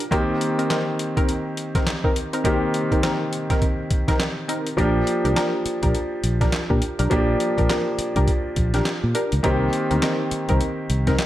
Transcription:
0.00 closed hi-hat
0.11 D#3 A#3 C4 D#4 G4 A#4, kick, closed hi-hat
0.41 closed hi-hat
0.58 C4 D#4 A#4, closed hi-hat
0.70 C4 D#4 A#4, snare, clap, closed hi-hat
0.99 closed hi-hat
1.17 C4 D#4 A#4, kick, closed hi-hat
1.29 closed hi-hat
1.57 closed hi-hat
1.75 C4 D#4 A#4, kick, snare, closed hi-hat
1.87 snare, clap, closed hi-hat
2.04 C4 D#4 A#4, kick
2.16 closed hi-hat
2.33 C4 D#4 A#4, closed hi-hat
2.44 D#3 A#3 C4 D#4 G4 A#4, kick, closed hi-hat
2.74 closed hi-hat
2.91 C4 D#4 A#4, kick, closed hi-hat
3.03 C4 D#4 A#4, snare, clap, closed hi-hat
3.33 closed hi-hat
3.50 C4 D#4 A#4, kick, snare, closed hi-hat
3.62 kick, closed hi-hat
3.91 kick, closed hi-hat
4.08 C4 D#4 A#4, kick, snare, closed hi-hat
4.20 snare, clap, closed hi-hat
4.48 C4 D#4 A#4, closed hi-hat
4.67 closed hi-hat
4.77 A#1 F3 A#3 D4 G4 A#4, kick, closed hi-hat
5.07 closed hi-hat
5.25 C2 D4 G4 A#4, closed hi-hat
5.36 D4 G4 A#4, snare, clap, closed hi-hat
5.65 muted fingered electric bass stroke, closed hi-hat
5.83 A#1 D4 G4 A#4, kick, closed hi-hat
5.95 closed hi-hat
6.24 A#1, closed hi-hat
6.41 D4 G4 A#4, kick, snare, closed hi-hat
6.52 snare, clap, closed hi-hat
6.70 A#2 D4 G4 A#4, kick
6.82 closed hi-hat
6.99 B1 D4 G4 A#4, closed hi-hat
7.10 A#1 F3 A#3 D4 G4 A#4, kick, closed hi-hat
7.40 closed hi-hat
7.58 A#1 D4 G4 A#4, kick, closed hi-hat
7.69 D4 G4 A#4, snare, clap, closed hi-hat
7.98 muted fingered electric bass stroke, closed hi-hat
8.16 C2 D4 G4 A#4, kick, closed hi-hat
8.28 kick, closed hi-hat
8.56 A#1, kick, closed hi-hat
8.74 D4 G4 A#4, snare, closed hi-hat
8.85 snare, clap, closed hi-hat
9.04 A#2
9.15 D4 G4 A#4, closed hi-hat
9.32 C#2, closed hi-hat
9.43 C2 D#3 A#3 C4 D#4 G4 A#4, kick, closed hi-hat
9.73 closed hi-hat
9.90 D2 C4 D#4 A#4, closed hi-hat
10.02 C4 D#4 A#4, snare, clap, closed hi-hat
10.31 muted fingered electric bass stroke, closed hi-hat
10.49 C2 C4 D#4 A#4, kick, closed hi-hat
10.61 closed hi-hat
10.90 C2, closed hi-hat
11.07 C4 D#4 A#4, kick, snare, closed hi-hat
11.19 snare, clap, closed hi-hat

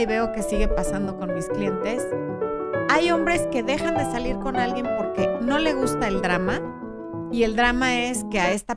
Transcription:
0.08 F#4 F#5
0.21 A3 E5
0.38 E4 D5
0.53 A3 C#5
0.70 A4 D5
0.85 D3 D5
1.04 F#3
1.19 D4
1.29 C#5
1.34 F#4
1.50 D3 B4
1.66 F#3 A4
1.81 D4 B4
1.97 F#4 C#5
2.11 D3 B4
2.29 F#3
2.41 D4 A4
2.59 F#4
2.73 E3 C#5
2.90 E4
2.95 B4
3.05 G3
3.14 C#5
3.20 G4
3.34 E3 D5
3.50 E4
3.65 G3
3.80 G4 E5
3.96 E3 G5
4.12 E4
4.26 G3
4.41 G4
4.54 F#3 F#5
4.71 C#4
4.84 A3 E5
5.03 F#4
5.17 F#3 D5
5.34 C#4
5.48 A3 C#5
5.66 F#4 B4
5.82 D3 A4
5.99 B3
6.14 A3 B4
6.31 F#4 C#5
6.47 E3 B4
6.64 B3
6.82 A3
6.99 E4
7.13 E3
7.31 B3
7.48 A3
7.65 E4
7.81 E3
7.99 B3
8.15 G#3
8.30 E4
8.44 A3 C#5

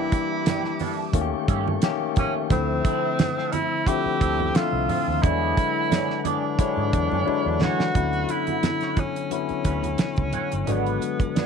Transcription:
Already playing: E3 G3 A#3 D4 E4 G4 E5 D6
0.12 kick, closed hi-hat, muted conga
0.32 muted clean electric guitar stroke
0.46 A#3 D4 G4, snare, closed hi-hat, high conga
0.64 muted clean electric guitar stroke, snare
0.79 A#3 D4 A4, open hi-hat, high conga
0.99 muted clean electric guitar stroke
1.13 D#2 D#3 A3 A#3 C#4 F#4 A4 G5 C#6, kick, closed hi-hat, muted conga
1.21 G4
1.32 muted clean electric guitar stroke, muted fingered electric bass stroke
1.48 G2 A3 C#4 G4, kick, closed hi-hat, muted conga
1.68 muted clean electric guitar stroke, high conga
1.82 D#3 A3 A#3 C#4 G4, snare, closed hi-hat, muted conga
2.01 muted clean electric guitar stroke
2.16 A3 C#4 G4, kick, closed hi-hat, muted conga, low conga
2.37 muted clean electric guitar stroke
2.50 D2 D3 F3 A3 C4 E4 C5 E5 E6, kick, closed hi-hat, low conga
2.85 F3 C4 E4, kick, closed hi-hat
3.19 muted clean electric guitar stroke, snare, closed hi-hat, muted conga, high conga
3.38 F3 C4 F4, snare
3.52 E4, muted clean electric guitar stroke, closed hi-hat, high conga
3.72 muted clean electric guitar stroke
3.86 D3 F3 A3 C4 E4 G4, muted clean electric guitar stroke, kick, closed hi-hat, muted conga
4.05 muted clean electric guitar stroke, muted fingered electric bass stroke
4.20 D2 F3 C4 E4, kick, closed hi-hat
4.39 muted clean electric guitar stroke, high conga
4.55 D3 F3 A3 C4 F4 E5, muted fingered electric bass stroke, snare, closed hi-hat
4.73 C2, muted clean electric guitar stroke
4.89 F3 C4 F4, open hi-hat, muted conga, low conga
5.07 D#2, muted clean electric guitar stroke
5.22 E2 D3 F#3 G#3 D4 E4 G#4 B4 C#5 F#5 G#5, kick, closed hi-hat, muted conga, low conga
5.57 kick, closed hi-hat, muted conga
5.76 muted clean electric guitar stroke
5.90 D4 G#4 C#5, snare, closed hi-hat, high conga
6.09 muted clean electric guitar stroke, snare
6.21 D4 E4 G#4 D5, closed hi-hat, high conga
6.27 D4
6.43 muted clean electric guitar stroke
6.59 D3 F#3 G#3 D4 E4 G#4 C#5, kick, closed hi-hat
6.77 G#2
6.93 E2, muted clean electric guitar stroke, kick, closed hi-hat
7.12 F#2 D4 G#4 C#5, high conga
7.26 D3 F#3 G#3 E4 C#5, muted fingered electric bass stroke, muted conga
7.46 E2, muted clean electric guitar stroke
7.61 E3 D4 F#4 G#4 C#5, snare, low conga
7.80 muted clean electric guitar stroke, snare
7.95 D2 D3 F#3 B3 C#4 E4, kick, closed hi-hat, low conga
8.13 closed hi-hat
8.29 C#4 E4 F#4 B4, closed hi-hat, muted conga
8.47 closed hi-hat, high conga
8.63 muted clean electric guitar stroke, snare, closed hi-hat, muted conga, high conga
8.81 C#4 F#4 C#5, snare, closed hi-hat
8.97 C#4, muted clean electric guitar stroke, kick, closed hi-hat, muted conga, high conga
9.16 muted clean electric guitar stroke, closed hi-hat
9.31 D3 F#3 B3 C#4 E4, muted clean electric guitar stroke, closed hi-hat, muted conga
9.49 muted clean electric guitar stroke, muted fingered electric bass stroke, closed hi-hat
9.65 D2 C#4 F#4 B4, kick, closed hi-hat, muted conga
9.83 muted clean electric guitar stroke, closed hi-hat, high conga
9.98 muted clean electric guitar stroke, muted fingered electric bass stroke, snare, closed hi-hat, muted conga
10.16 C#2, muted clean electric guitar stroke, kick, closed hi-hat
10.33 C#4 F#4 C#5, closed hi-hat, low conga
10.51 G1, muted clean electric guitar stroke, closed hi-hat
10.66 G#1 D3 F#3 G#3 B3 D4 F#4 B4, closed hi-hat, low conga
10.71 B3
10.86 closed hi-hat
11.01 closed hi-hat, muted conga
11.20 muted clean electric guitar stroke, kick, closed hi-hat, high conga
11.35 D4 F#4 B4, snare, closed hi-hat, high conga

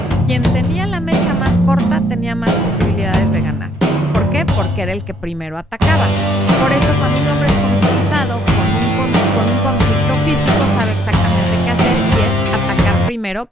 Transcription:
0.11 A1 F2 C3, kick
0.28 snare
0.43 A#1 A#2 F3, kick, closed hi-hat
0.63 snare
1.12 A#2 G3, snare, closed hi-hat
1.46 A#1 A#2 F3, kick
1.79 A#1 A#2 G#3, closed hi-hat
2.46 A#2 G3, snare, closed hi-hat
2.64 snare
2.81 A1 A#2 F3, kick
2.98 snare
3.13 D2 D3 A3, kick, closed hi-hat
3.32 snare
3.81 D3 B3, snare, closed hi-hat
4.14 F#2 D3 A3, kick
4.48 kick, crash
5.82 G1 G2 D4 G4 B4 D5, kick, crash, shaker
6.15 ride, shaker
6.48 C2 C3, snare, ride, shaker
6.65 shaker
6.80 D2 D3, kick, ride, shaker
7.15 ride, shaker
7.32 shaker
7.47 G1 G2, kick, ride, shaker
7.81 G1 G2, snare, ride, shaker
8.14 G1 G2, ride, shaker
8.47 A1 A2 D4 G4 B4, kick, ride, shaker
8.81 ride, shaker
9.12 G1 G2, snare, ride, shaker
9.32 shaker
9.47 ride, shaker
9.80 D2 D3, kick, ride, shaker
9.98 shaker
10.14 ride
10.46 G1 G2, snare, ride, shaker
10.80 G1 G2, ride
11.12 F1 F2 C4 F4 C5 F5, kick, crash, shaker
11.46 ride, shaker
11.79 A1 A2, snare, ride, shaker
11.97 shaker
12.12 C2 C3, kick, ride, shaker
12.46 ride, shaker
12.63 shaker
12.78 F1 F2, kick, ride, shaker

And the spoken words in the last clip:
quien tenía la mecha más corta tenía más posibilidades de ganar. ¿Por qué? Porque era el que primero atacaba. Por eso cuando un hombre es confrontado con un, con, un conflicto físico, sabe exactamente qué hacer y es atacar primero